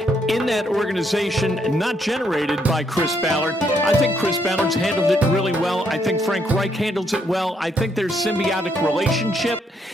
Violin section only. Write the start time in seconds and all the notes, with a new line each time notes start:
2.96 F5
3.29 E5
3.63 D5
3.93 E5
4.26 F5
4.59 E5
5.22 C5
5.53 A#4
5.85 A4
8.11 F5
8.42 E5
9.06 E5
9.38 F5